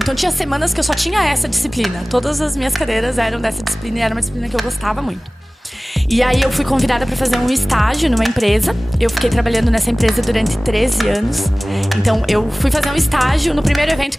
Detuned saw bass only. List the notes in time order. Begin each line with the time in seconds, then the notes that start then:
Already playing: F1
0.47 A#1
2.30 G#1
4.13 G1
5.96 F1
6.65 F1
7.57 G1
7.72 A#1
8.48 A#1
9.40 G#1
9.55 F1
9.63 G#1
10.32 G#1
11.23 A#1
11.38 G2
12.15 G1
13.06 F1
13.21 D2
13.29 F1
13.98 F1